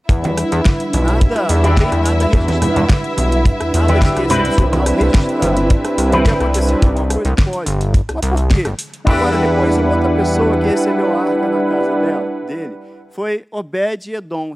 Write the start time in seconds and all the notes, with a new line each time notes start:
0.09 E2 G3 D4 E4 B4 E5 F#5, muted clean electric guitar stroke, kick, closed hi-hat
0.23 muted clean electric guitar stroke, closed hi-hat, high conga
0.37 muted clean electric guitar stroke, cross-stick, open hi-hat
0.52 E2, closed hi-hat
0.65 kick, snare, closed hi-hat
0.80 closed hi-hat
0.93 B1, open hi-hat, high conga
1.08 closed hi-hat
1.21 muted clean electric guitar stroke, kick, closed hi-hat
1.35 muted clean electric guitar stroke, cross-stick, closed hi-hat
1.49 E2, open hi-hat
1.64 D4 E4 G4, closed hi-hat, high conga
1.77 kick, snare, closed hi-hat
1.92 E2, cross-stick, closed hi-hat
2.05 G3 D4 E4 F#4 B4, open hi-hat
2.20 closed hi-hat
2.32 E2 G3 D4 E4 B4 F#5, muted clean electric guitar stroke, kick, closed hi-hat
2.48 muted clean electric guitar stroke, closed hi-hat, high conga
2.62 muted clean electric guitar stroke, cross-stick, open hi-hat, low conga
2.76 E2, closed hi-hat, low conga
2.89 kick, snare, closed hi-hat
3.04 closed hi-hat
3.17 B1, open hi-hat, high conga
3.32 closed hi-hat
3.45 muted clean electric guitar stroke, kick, closed hi-hat
3.60 E2, muted clean electric guitar stroke, cross-stick, closed hi-hat
3.74 E2, open hi-hat
3.88 D4 E4 G4, closed hi-hat, high conga
4.02 kick, snare, closed hi-hat
4.16 C2, cross-stick, closed hi-hat
4.30 G3 C4 D4 E4 B4, open hi-hat, low conga
4.45 closed hi-hat
4.57 C2 G3 C4 D4 E4 B4, kick, closed hi-hat
4.72 muted clean electric guitar stroke, closed hi-hat, high conga
4.86 muted clean electric guitar stroke, cross-stick, open hi-hat
5.01 C2, closed hi-hat
5.14 kick, snare, closed hi-hat
5.29 closed hi-hat
5.42 G1, open hi-hat, high conga
5.57 closed hi-hat
5.70 muted clean electric guitar stroke, kick, closed hi-hat
5.85 muted clean electric guitar stroke, cross-stick, closed hi-hat
5.98 C2, open hi-hat
6.12 C4 E4 B4, closed hi-hat, high conga
6.26 kick, snare, closed hi-hat
6.41 C2, cross-stick, closed hi-hat
6.54 G3 C4 D4 E4 B4, open hi-hat
6.69 closed hi-hat
6.82 C2, kick, closed hi-hat
6.97 closed hi-hat
7.10 cross-stick, open hi-hat
7.25 C2, closed hi-hat
7.38 kick, snare, closed hi-hat
7.53 closed hi-hat
7.66 G1, open hi-hat
7.81 closed hi-hat
7.94 kick, closed hi-hat
8.09 C2, cross-stick, closed hi-hat
8.22 C2, open hi-hat
8.37 closed hi-hat
8.51 kick, snare, closed hi-hat
8.65 G1, cross-stick, closed hi-hat
8.79 open hi-hat
8.94 closed hi-hat
9.05 E2 G3 D4 E4 F#5, kick, crash
9.09 G4 B4